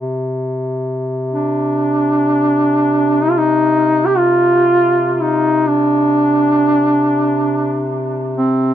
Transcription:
duduk
Already playing: C3
1.32 D4
3.23 D#4
3.30 F4
3.38 D#4
4.06 G4
4.17 F4
5.13 F4
5.22 D#4
5.67 D4
8.37 C4

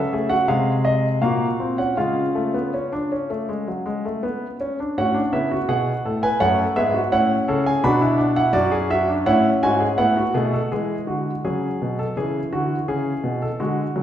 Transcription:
grand piano
Already playing: C#3 A4 E5
0.13 A3 G#4
0.29 F#4 F#5
0.48 C3 G#3 G#4 F5
0.85 D#5
1.22 A#2 A#3 F#4 F5
1.60 C4
1.78 C#4 F#5
1.97 C#3 G#3 F4 F5
2.35 A3
2.54 B3
2.74 C#4
2.92 D4
3.12 C#4
3.30 A3
3.49 G#3
3.68 F#3
3.86 G#3
4.05 A3
4.23 B3
4.61 C#4
4.80 D4
4.98 A2 C#4 F#4 F#5
5.14 D4
5.33 C#3 B3 E4 E5
5.51 F#4
5.69 B2 G#4 F#5
6.05 A2 A4
6.23 B4 G#5
6.40 F#2 A3 C#5 F#5
6.59 A4
6.76 G#2 B3 G#4 E5
6.94 F#4
7.12 A2 C#4 E4 F#5
7.48 C#3 A4
7.66 G#4 G#5
7.84 B2 D4 F#4 B5
8.01 E4
8.18 D4
8.36 E4 F#5
8.53 F#2 F#4 D5
8.72 G#4
8.90 F#4 E5
9.09 D4
9.26 A2 C#4 E4 F#5
9.63 G#2 F#4 G#5
9.80 G#4
9.98 A2 B3 E4 F#5
10.17 F#4
10.34 B2 A3 G#4
10.53 A4
10.72 E3 G#3 G#4
11.07 D3 F#4
11.45 C#3 F#3 G#4
11.82 B2
11.99 A4
12.17 C#3 E3 G#4
12.53 D3 F#4
12.88 C#3 G#4
13.24 B2
13.42 A4
13.60 D3 G#3 F#4
13.95 C#3 F#3

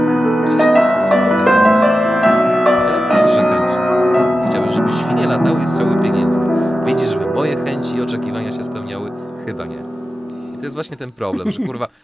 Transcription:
grand piano
Already playing: E2 B2 B3 D#4 B4
0.08 B3
0.24 A4
0.43 D#4
0.59 B3 D#5
0.75 G1 E5
0.95 G2
1.11 B3 D5
1.31 E4 B4
1.46 A1 C5
1.65 E2 E5
1.82 C4 D5
2.04 E4
2.23 B1 E5
2.45 B2
2.66 B3 D5
2.89 E4
3.11 B1 D#5
3.38 F#2
3.61 C4
3.89 F#4
4.14 E1 E5
4.45 B1
4.76 E2
5.08 B2
5.40 E3
5.74 G3
6.12 B3
6.49 E4
6.86 G4
7.24 B4

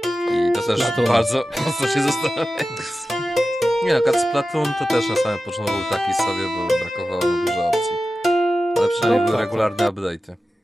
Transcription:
cuban tres
0.03 F4
0.55 A#4
0.80 F4
1.06 D5
1.57 E4
1.82 G4
2.08 E4
2.59 A4
3.10 F4
3.37 C5
3.62 A#4
4.13 F4
4.65 G4
4.90 E4
5.16 C5
5.67 E4
5.92 G4
6.19 E4
6.70 C5
7.21 F4
7.47 F5
7.73 A4
8.24 F4
8.76 A#4
9.02 F4
9.27 D5
9.79 F4

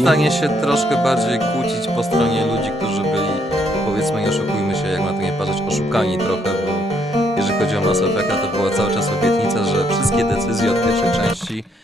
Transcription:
harpsichord
0.04 D2 G4
0.26 F3
0.49 A2
0.71 A3 F4
0.93 F3
1.17 A2
1.41 F3 D4
1.64 A3
1.88 F3
2.12 D#2 G4
2.36 D#3
2.57 C3
2.81 G3
3.04 D#3
3.17 D5
3.28 C3
3.51 D#3 C5
3.57 A#4
3.66 C5
3.74 G3
3.99 D#3
4.24 D2 A#4
4.48 G3
4.73 D3
4.98 G3
5.23 D3
5.47 G3
5.71 D2
5.96 F#3
6.19 A3 D4
6.45 G2 A#4
6.67 G3
6.90 D3
7.13 A#3
7.37 G3
7.50 D#5
7.60 D3
7.82 F#2 D5
8.06 A3
8.19 D#5
8.30 C4 D4
8.37 D5
8.53 G2 C5
8.72 A#4
8.76 G3
8.89 A4
8.99 D3
9.08 C5
9.21 A#3 A#4
9.44 G3
9.67 D3
9.75 A4
9.89 G3 G4
10.12 A#3
10.36 G3
10.59 A#2 A#4
10.68 C5
10.76 A#4
10.82 A#3 C5
10.90 A#4
10.98 C5
11.03 F3 A#4
11.13 C5
11.23 D4 A#4

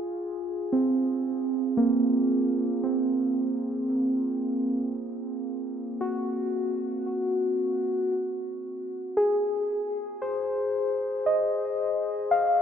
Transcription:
synth keys
Already playing: F4
0.72 C4
1.77 A#3
2.84 C4
6.01 F#4
9.17 G#4
10.22 C5
11.26 D#5
12.31 F5

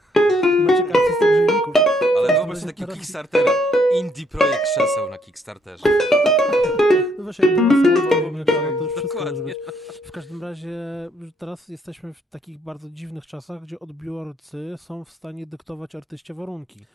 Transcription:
hollow-body jazz guitar
0.16 G#4
0.30 F#4
0.43 F4
0.69 F#4
0.95 B4
1.08 A#4
1.22 G#4
1.48 A#4
1.75 D#5
1.86 C#5
2.02 B4
2.29 D#5
3.35 B4
3.47 C#5
3.73 B4
4.41 C#5
4.52 D#5
4.80 C#5
5.85 G#4
6.00 B4
6.12 D5
6.26 D#5
6.39 C#5
6.53 B4
6.63 A#4
6.79 G#4
6.90 F#4
7.43 F#4
7.58 A#3
7.70 C#4
7.84 F4
7.96 F#4
8.11 A#4
8.48 A#4

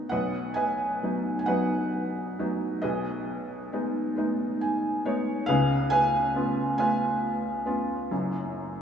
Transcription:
felt piano
Already playing: G#2 D#3 B3 D#4
0.09 B1 B2 B4 D#5 F#5
0.54 B4 D#5 G#5
1.03 F#3 B3 D#4
1.39 G#5
1.46 F#3 B3 D#4 B4 D#5 F#5
2.39 F#3 B3 D#4
2.82 B1 B2 G#4 B4 D#5
3.73 G#3 B3 D#4
4.16 G#3 B3 D#4
4.61 G#5
5.05 G#3 B3 D#4 C#5
5.46 C#2 C#3 G#4 B4 F5
5.90 B4 F5 G#5
6.36 B3 C#4 F4
6.78 B3 C#4 F4 B4 F5 G#5
7.66 B3 C#4 F4
8.11 F#1 F#2

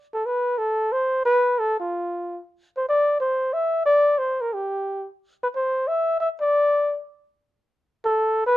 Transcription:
flugelhorn
0.14 A4
0.26 B4
0.58 A4
0.92 C5
1.25 B4
1.59 A4
1.80 F4
2.77 C5
2.89 D5
3.20 C5
3.54 E5
3.86 D5
4.18 C5
4.41 A#4
4.53 G4
5.43 B4
5.55 C5
5.88 E5
6.20 E5
6.41 D5
8.05 A4
8.46 B4

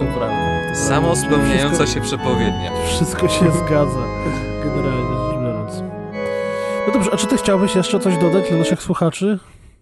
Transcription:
pipe organ
Already playing: B1 E5
0.05 B4
0.28 E2 E3 G#3 G#4 G#5
0.74 C#2 C#3 E4
0.98 F#4
1.22 A1 A2 C#4 E4
1.70 G#1 G#2 B3 F#4
1.94 G#4
2.18 F#1 F#2 A3 A4 F#5
2.67 E1 E2 G#3 B4
2.92 F#3
3.16 G#1 G#2 D#3 C5 D#5
3.42 E3
3.67 F#3
3.93 G#3
4.17 C4
4.41 G#3
4.66 F#3
4.91 E3
5.16 D#3
5.39 E3
5.64 F#3
5.88 G#3
6.13 G#3 B4 C#5
6.61 G#3
6.85 A3
7.10 G#3 E5
7.59 A3
7.82 B3
8.06 C#4 A4 C#5
8.54 D#4

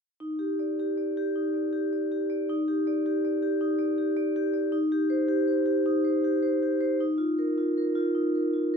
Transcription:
vibraphone
0.20 D#4
0.39 G4
0.59 D5
0.79 G4
0.97 D5
1.17 G4
1.36 D#4
1.54 D5
1.73 G4
1.93 D5
2.12 G4
2.30 D5
2.50 D#4
2.68 G4
2.87 D5
3.06 G4
3.25 D5
3.42 G4
3.61 D#4
3.79 D5
3.98 G4
4.17 D5
4.36 G4
4.54 D5
4.72 D#4
4.92 G4
5.10 C5
5.28 G4
5.48 C5
5.66 G4
5.86 D#4
6.04 C5
6.24 G4
6.43 C5
6.63 G4
6.81 C5
7.00 D#4
7.18 F4
7.39 A#4
7.58 F4
7.78 A#4
7.95 F4
8.15 D#4
8.35 A#4
8.53 F4

